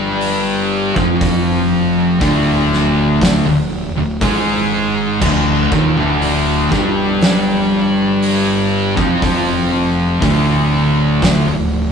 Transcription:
0.00 0.92 G1 medium
0.00 0.96 G2 loud
0.00 0.97 G3 loud
0.21 open hi-hat medium
0.96 2.17 F1 loud
0.96 2.19 F2 loud
0.96 2.20 F3 loud
0.96 kick loud
1.21 kick loud
1.21 open hi-hat medium
2.20 3.42 D1 loud
2.20 3.44 D2 loud
2.20 3.45 D3 loud
2.20 kick loud
2.20 open hi-hat medium
2.73 snare soft
3.22 kick loud
3.22 snare loud
3.22 open hi-hat medium
3.46 3.93 D1 medium
3.46 3.86 D2 medium
3.96 4.20 D1 medium
3.96 4.22 D2 medium
4.21 5.17 G#1 medium
4.21 5.20 G#2 loud
4.21 5.21 G#3 loud
4.21 kick loud
4.21 open hi-hat medium
5.21 5.68 D1 loud
5.21 5.70 D2 loud
5.21 5.71 D3 loud
5.21 kick loud
5.21 crash loud
5.72 5.95 D#1 medium
5.72 5.96 D#2 medium
5.72 5.96 D#3 loud
5.72 kick loud
5.96 6.67 D1 loud
5.96 6.71 D2 loud
5.96 6.71 D3 loud
6.22 open hi-hat medium
6.71 8.93 G1 loud
6.71 8.95 G2 medium
6.71 8.95 G3 loud
6.71 kick loud
6.71 snare soft
7.21 snare loud
7.21 open hi-hat medium
8.22 open hi-hat medium
8.96 10.19 F1 loud
8.96 10.20 F2 loud
8.96 10.20 F3 loud
8.96 kick loud
9.22 kick loud
9.22 open hi-hat medium
10.21 11.43 D1 loud
10.21 11.45 D2 loud
10.21 11.45 D3 loud
10.21 kick loud
10.21 open hi-hat medium
11.22 kick loud
11.22 snare loud
11.22 open hi-hat medium
11.47 11.91 D1 medium
11.47 11.88 D2 medium

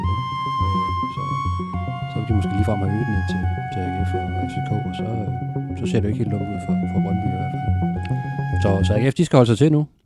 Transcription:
0.04 0.14 F#2 medium
0.04 1.18 C6 loud
0.18 0.28 C3 loud
0.32 0.45 C#3 medium
0.46 0.59 C#3 loud
0.60 0.74 F#2 loud
0.74 0.88 F#3 medium
0.88 0.99 F#2 loud
1.03 1.13 C3 loud
1.17 1.30 C#3 medium
1.17 1.75 C#6 loud
1.31 1.44 C#3 loud
1.45 1.59 F#2 loud
1.59 1.73 F#3 loud
1.74 1.84 F#2 loud
1.74 2.32 F5 loud
1.88 1.98 C3 loud
2.02 2.15 C#3 medium
2.16 2.29 C#3 loud
2.30 2.43 F#2 loud
2.30 2.86 F#5 loud
2.44 2.58 F#3 loud
2.58 2.69 F#2 loud
2.72 2.83 C3 loud
2.87 3.00 C#3 medium
2.87 3.45 G#5 loud
3.01 3.14 C#3 loud
3.15 3.28 F#2 loud
3.29 3.42 F#3 loud
3.43 3.54 F#2 loud
3.43 5.99 F#5 medium
3.57 3.68 C3 loud
3.71 3.84 C#3 medium
3.86 3.99 C#3 loud
4.00 4.13 F#2 loud
4.14 4.27 F#3 loud
4.28 4.39 F#2 loud
4.42 4.53 C3 loud
4.57 4.69 C#3 medium
4.71 4.84 C#3 loud
4.85 4.98 F#2 medium
4.99 5.12 F#3 loud
5.13 5.24 F#2 loud
5.27 5.38 C3 loud
5.42 5.54 C#3 medium
5.56 5.69 C#3 loud
5.70 5.83 F#2 loud
5.84 5.97 F#3 loud
5.98 6.09 F#2 loud
6.12 6.23 C3 loud
6.26 6.39 C#3 medium
6.26 6.85 F5 medium
6.40 6.54 C#3 loud
6.55 6.68 F#2 medium
6.69 6.82 F#3 loud
6.83 6.96 F#2 loud
6.83 7.98 F#5 medium
6.97 7.10 F3 loud
7.11 7.22 F#2 loud
7.25 7.36 C3 medium
7.40 7.53 C#3 medium
7.54 7.67 C#3 medium
7.68 7.81 F#2 loud
7.82 7.95 F3 loud
7.96 8.07 F#2 loud
7.96 9.05 G#5 loud
8.10 8.21 C3 loud
8.24 8.37 C#3 medium
8.39 8.52 C#3 loud
8.53 8.66 F#2 loud
8.67 8.80 F3 loud
8.81 8.92 F#2 loud
8.95 9.05 C3 loud

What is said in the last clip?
Ikke? Øh, så, så vil de måske ligefrem have øget ned til, til AGF og, og FCK, og så, øh, så ser det jo ikke helt dumt ud for, for Brøndby i hvert fald. Så, så AGF, de skal holde sig til nu,